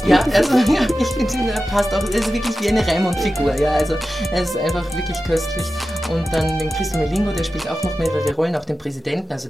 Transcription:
0.00 0.20 D1 loud
0.00 0.31 D5 medium
0.21 0.43 D1 loud
0.21 closed hi-hat medium
0.33 0.86 D5 medium
0.44 clap loud
0.44 closed hi-hat medium
0.67 0.90 D1 loud
0.67 closed hi-hat medium
0.89 1.10 D2 loud
0.89 1.31 C5 loud
0.89 closed hi-hat medium
1.11 1.65 F#1 loud
1.11 closed hi-hat medium
1.34 1.52 G5 loud
1.34 closed hi-hat medium
1.56 1.74 F#5 medium
1.56 closed hi-hat medium
1.67 1.91 D1 loud
1.78 2.10 D5 medium
1.78 closed hi-hat medium
1.90 2.00 A1 loud
2.01 2.44 D1 loud
2.01 closed hi-hat soft
2.07 closed hi-hat medium
2.12 2.65 D5 medium
2.12 closed hi-hat medium
2.18 closed hi-hat medium
2.23 clap loud
2.23 closed hi-hat medium
2.46 clap medium
2.46 closed hi-hat medium
2.57 clap medium
2.68 2.90 D1 loud
2.68 3.10 F#5 medium
2.68 closed hi-hat medium
2.79 kick loud
2.90 closed hi-hat medium
3.13 3.45 G1 loud
3.13 3.31 G5 loud
3.13 closed hi-hat medium
3.35 3.54 F5 medium
3.35 closed hi-hat medium
3.46 3.70 G1 loud
3.57 3.89 D5 medium
3.57 closed hi-hat medium
3.69 3.79 A#1 loud
3.80 4.23 G1 loud
3.80 closed hi-hat medium
3.91 4.44 D5 medium
4.02 clap loud
4.02 closed hi-hat medium
4.25 4.46 G1 loud
4.25 closed hi-hat medium
4.47 4.89 C5 medium
4.47 closed hi-hat medium
4.69 5.23 G1 loud
4.69 closed hi-hat medium
4.92 5.10 G5 medium
4.92 closed hi-hat medium
5.14 5.33 F5 medium
5.14 closed hi-hat medium
5.25 5.58 G1 loud
5.37 5.68 D5 medium
5.37 closed hi-hat medium
5.59 6.24 D2 loud
5.59 open hi-hat medium
5.70 6.23 D5 medium
5.81 clap loud
5.81 closed hi-hat soft
5.89 closed hi-hat medium
5.96 closed hi-hat medium
6.04 clap medium
6.04 closed hi-hat medium
6.26 6.69 G1 loud
6.26 6.68 G5 loud
6.26 closed hi-hat soft
6.34 kick loud
6.34 closed hi-hat medium
6.41 closed hi-hat medium
6.49 closed hi-hat medium
6.60 closed hi-hat medium
6.71 7.03 G1 loud
6.71 6.89 G5 loud
6.71 closed hi-hat medium
6.93 7.12 F5 medium
6.93 closed hi-hat medium
7.05 7.37 G1 loud
7.16 7.47 D5 medium
7.16 closed hi-hat medium
7.38 7.60 G1 loud
7.38 closed hi-hat medium
7.49 8.02 D5 medium
7.60 clap loud
7.60 closed hi-hat medium
7.83 8.07 G1 loud
7.83 closed hi-hat medium
8.05 8.27 G2 loud
8.05 8.31 C5 loud
8.05 closed hi-hat medium
8.27 8.31 A#1 loud
8.27 closed hi-hat medium

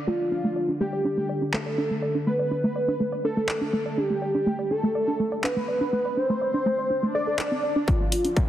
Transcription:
0.00 7.93 D3 medium
0.07 0.15 A3 medium
0.07 0.71 F4 loud
0.20 0.27 D5 medium
0.32 0.39 D4 medium
0.44 0.51 A3 medium
0.56 0.64 D5 medium
0.68 0.76 D4 medium
0.80 0.88 A3 medium
0.80 1.44 G4 medium
0.93 1.00 D5 medium
1.05 1.12 D4 medium
1.17 1.25 A3 medium
1.29 1.37 D5 medium
1.42 1.49 D4 medium
1.54 1.61 A3 medium
1.54 2.17 A4 medium
1.54 clap loud
1.66 1.73 D5 medium
1.78 1.86 D4 medium
1.90 1.98 A3 medium
2.02 2.10 D5 medium
2.15 2.22 D4 medium
2.27 2.34 A3 medium
2.27 3.15 B4 loud
2.39 2.46 D5 medium
2.51 2.59 D4 medium
2.64 2.71 A3 medium
2.76 2.83 D5 medium
2.88 2.95 D4 medium
3.00 3.08 A3 medium
3.12 3.20 D5 medium
3.24 3.32 D4 medium
3.24 3.99 A4 loud
3.37 3.44 A3 medium
3.49 3.56 D5 medium
3.49 clap loud
3.61 3.68 D4 medium
3.73 3.81 A3 medium
3.86 3.93 D5 medium
3.98 4.05 D4 medium
3.98 4.72 G4 loud
4.10 4.17 A3 medium
4.22 4.29 D5 medium
4.34 4.42 D4 medium
4.46 4.54 A3 medium
4.59 4.66 D5 medium
4.71 4.78 D4 medium
4.71 5.34 A4 medium
4.83 4.90 A3 medium
4.95 5.03 D5 medium
5.08 5.15 D4 medium
5.19 5.27 A3 medium
5.32 5.39 D5 medium
5.44 5.51 D4 medium
5.44 6.19 B4 medium
5.44 clap loud
5.56 5.64 A3 medium
5.68 5.76 D5 medium
5.81 5.88 D4 medium
5.93 6.00 A3 medium
6.05 6.12 D5 medium
6.17 6.25 D4 medium
6.17 7.05 C5 loud
6.29 6.37 A3 medium
6.41 6.49 D5 medium
6.54 6.61 D4 medium
6.66 6.73 A3 medium
6.78 6.86 D5 medium
6.90 6.98 D4 medium
6.90 swell medium
7.03 7.10 A3 medium
7.15 7.22 A4 medium
7.15 7.78 D5 loud
7.27 7.34 A4 loud
7.39 7.44 A4 medium
7.39 clap loud
7.51 7.59 C4 medium
7.63 7.71 D5 medium
7.76 7.87 D4 loud
7.88 8.48 F4 loud
7.88 kick loud
7.88 closed hi-hat soft
7.88 riser medium
8.00 8.07 A3 medium
8.12 8.20 D5 medium
8.12 open hi-hat loud
8.25 8.32 D4 medium
8.25 closed hi-hat soft
8.37 8.44 A3 medium
8.37 kick loud
8.37 closed hi-hat soft

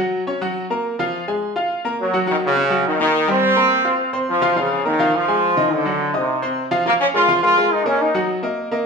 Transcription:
0.00 0.22 F#3 medium
0.00 0.22 F#4 medium
0.00 0.22 F#5 medium
0.27 0.39 C#4 medium
0.27 0.39 C#5 medium
0.27 0.39 C#6 medium
0.41 0.65 F#3 medium
0.41 0.65 F#4 medium
0.41 0.65 F#5 medium
0.70 0.94 A#3 medium
0.70 0.94 A#4 medium
0.70 0.94 A#5 medium
0.99 1.22 F3 medium
0.99 1.23 F4 medium
0.99 1.23 F5 medium
1.28 1.51 G#3 medium
1.28 1.51 G#4 medium
1.28 1.51 G#5 medium
1.56 1.79 F4 medium
1.56 1.80 F5 medium
1.56 1.80 F6 medium
1.85 2.08 A#3 medium
1.85 2.08 A#4 medium
1.85 2.08 A#5 medium
2.01 2.26 F#3 medium
2.13 2.25 F#3 medium
2.13 2.25 F#4 medium
2.13 2.25 F#5 medium
2.27 2.36 D#3 medium
2.27 2.51 F#3 medium
2.27 2.51 F#4 medium
2.27 2.51 F#5 medium
2.45 2.83 C#3 loud
2.56 2.68 C#4 medium
2.56 2.68 C#5 medium
2.56 2.68 C#6 medium
2.70 2.94 F#3 medium
2.70 2.94 F#4 medium
2.70 2.94 F#5 medium
2.87 3.00 D#3 loud
2.99 3.27 D#3 loud
2.99 3.23 A#3 medium
2.99 3.23 A#4 medium
2.99 3.23 A#5 medium
3.27 3.51 G3 medium
3.27 4.11 C4 loud
3.27 3.51 G4 medium
3.27 3.51 G5 medium
3.56 3.80 A#3 medium
3.56 3.80 A#4 medium
3.56 3.80 A#5 medium
3.85 4.08 F4 medium
3.85 4.08 F5 medium
3.85 4.09 F6 medium
4.13 4.37 C4 medium
4.13 4.37 C5 medium
4.13 4.37 C6 medium
4.29 4.55 F3 loud
4.42 4.54 F3 medium
4.42 4.54 F4 medium
4.42 4.54 F5 loud
4.56 4.86 C#3 loud
4.56 4.80 F3 medium
4.56 4.80 F4 medium
4.56 4.80 F5 medium
4.85 5.12 D#3 medium
4.85 4.97 A#3 medium
4.85 4.97 A#4 medium
4.85 4.97 A#5 medium
4.99 5.23 F3 medium
4.99 5.23 F4 medium
4.99 5.23 F5 medium
5.15 5.72 F3 loud
5.28 5.52 G#3 medium
5.28 5.52 G#4 medium
5.28 5.52 G#5 medium
5.57 5.80 D#3 medium
5.57 5.80 D#4 medium
5.57 5.81 D#5 medium
5.72 6.15 D3 medium
5.85 6.09 F#3 medium
5.85 6.09 F#4 medium
5.85 6.09 F#5 medium
6.14 6.72 C3 medium
6.14 6.37 D#4 medium
6.14 6.38 D#5 medium
6.14 6.38 D#6 medium
6.42 6.66 C4 medium
6.42 6.66 C5 medium
6.42 6.66 C6 medium
6.71 6.83 F3 medium
6.71 6.83 F4 medium
6.71 6.83 F5 medium
6.86 7.09 F3 medium
6.86 6.93 A#3 medium
6.86 7.09 F4 medium
6.86 7.09 F5 medium
7.01 7.07 C#4 loud
7.14 7.26 G#3 medium
7.14 7.41 F4 loud
7.14 7.26 G#4 medium
7.14 7.26 A#4 medium
7.28 7.40 F3 medium
7.28 7.40 F4 medium
7.28 7.40 F5 medium
7.42 7.54 G#3 medium
7.42 7.69 F4 loud
7.42 7.55 G#4 medium
7.42 7.55 A#4 medium
7.57 7.80 G#3 medium
7.57 7.81 G#4 medium
7.57 7.81 A#4 medium
7.72 7.86 D#4 medium
7.86 8.09 A#3 medium
7.86 8.00 C#4 medium
7.86 8.09 A#4 medium
7.86 8.09 D#5 medium
8.00 8.29 D#4 medium
8.14 8.38 F#3 medium
8.14 8.38 F#4 medium
8.14 8.38 F#5 medium
8.43 8.66 A#3 medium
8.43 8.67 A#4 medium
8.43 8.67 D#5 medium
8.71 8.85 A#3 medium
8.71 8.85 A#4 medium
8.71 8.85 D#5 medium

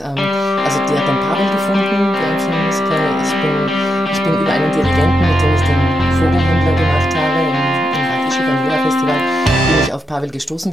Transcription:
0.18 0.96 G3 medium
0.57 2.13 C4 medium
0.97 1.35 G3 medium
1.36 1.74 G3 medium
1.75 2.52 G3 medium
2.14 2.91 C4 medium
2.53 3.29 G3 medium
2.91 4.45 C4 medium
3.30 3.67 G3 medium
3.68 4.05 G3 medium
4.06 4.84 G3 medium
4.46 4.84 C4 medium
4.83 5.85 F1 medium
4.83 5.61 C4 medium
5.23 6.76 F4 medium
5.61 5.99 C4 medium
5.99 7.01 F1 medium
5.99 6.38 C4 medium
6.39 7.14 C4 medium
6.77 7.53 F4 medium
7.15 7.92 C4 medium
7.54 9.07 F4 medium
7.93 8.30 C4 medium
8.31 8.69 C4 medium
8.70 9.45 C4 medium
9.08 9.46 F4 medium
9.45 9.90 C2 medium
9.45 9.83 C3 medium
9.45 9.84 E3 loud
9.45 9.85 G3 medium
9.45 9.85 C4 medium
9.45 9.85 E4 loud
9.45 9.90 G4 medium
9.45 9.86 G4 medium
9.45 9.90 C5 medium
9.45 9.90 E5 medium
9.45 9.90 A5 loud
9.45 9.90 C6 medium
9.45 kick loud
9.45 crash loud
9.83 9.90 C3 medium
9.83 9.90 E3 medium
9.83 9.90 G3 medium
9.83 9.90 C4 medium
9.83 9.90 E4 medium
9.83 9.90 G4 loud
9.83 ride medium

